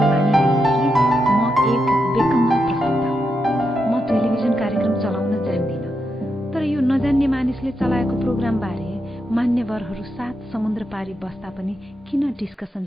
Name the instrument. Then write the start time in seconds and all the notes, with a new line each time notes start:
grand piano
Already playing: D3 B3 G5
0.02 F5
0.33 C3 G5
0.65 A5
0.95 B2 B5
1.11 A5
1.26 B5
1.56 C3 C4 C6
1.87 B5
2.19 E3 A5
2.50 G5
2.81 C3 D4 F5
3.44 B2 D4 G5
3.60 F5
3.76 E5
4.09 A2 C4 D5
4.42 C5
4.75 G2 B3 D5
5.11 B4
5.46 C3 C4 E4 C5
6.21 G2
6.99 C2
7.80 C2 G2 E3 G3 C4 E4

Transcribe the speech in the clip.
मानिलिए कि म एक बेकम्मा प्रस्तोता हुँ। म टेलिभिजन कार्यक्रम चलाउन जान्दिन। तर यो नजान्ने मानिसले चलाएको प्रोग्रामबारे मान्यवरहरू सात समुद्र पारी बस्दा पनि किन डिस्कसन